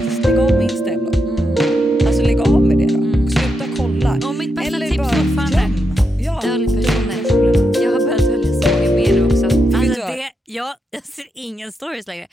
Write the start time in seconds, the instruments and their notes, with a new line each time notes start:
Already playing: tine electric piano A3 A#3 F4 D5
0.07 snare
0.23 fingered electric bass A#1, tine electric piano E4 C5, kick, closed hi-hat
0.48 fingered electric bass G2, kick, closed hi-hat
0.69 closed hi-hat
1.13 muted fingered electric bass stroke, kick, closed hi-hat
1.37 fingered electric bass E2, closed hi-hat
1.56 tine electric piano D4 A#4, snare, closed hi-hat
2.00 fingered electric bass B1, kick, closed hi-hat
2.04 snare
2.25 kick, closed hi-hat
2.45 fingered electric bass C2, tine electric piano E3 A#3 D4 G4, kick, closed hi-hat
2.89 closed hi-hat
3.14 fingered electric bass C2, kick
3.32 closed hi-hat
3.36 snare
3.60 snare
3.76 fingered electric bass E2, closed hi-hat
4.01 fingered electric bass C3, kick, closed hi-hat
4.21 closed hi-hat
4.65 muted fingered electric bass stroke, closed hi-hat
4.89 fingered electric bass C2, closed hi-hat
5.09 fingered electric bass D2, tine electric piano F#3 C4 D#4, snare, closed hi-hat
5.52 fingered electric bass F#1, kick, closed hi-hat
5.56 snare
5.77 closed hi-hat
5.97 fingered electric bass G1, kick, closed hi-hat, shaker
6.23 shaker
6.41 tine electric piano A#3 F4 A4, closed hi-hat, shaker
6.67 fingered electric bass G1, shaker
6.84 finger snap, closed hi-hat, shaker
6.89 snare
7.11 snare, shaker
7.25 tine electric piano C5
7.29 fingered electric bass A#1, tine electric piano A#4, kick, closed hi-hat
7.33 tine electric piano D4
7.54 fingered electric bass G2, kick, closed hi-hat, shaker
7.74 tine electric piano F4 C5, closed hi-hat, shaker
8.00 shaker
8.18 muted fingered electric bass stroke, kick, closed hi-hat, shaker
8.43 fingered electric bass D2, closed hi-hat, shaker
8.62 fingered electric bass C2, tine electric piano F4 D5, finger snap, snare, closed hi-hat, shaker
8.85 shaker
9.05 fingered electric bass A#1, tine electric piano G4, kick, closed hi-hat, shaker
9.09 tine electric piano A#3, snare
9.30 kick, closed hi-hat, shaker
9.50 fingered electric bass C2, tine electric piano A#3 D4 E4, kick, closed hi-hat, shaker
9.76 shaker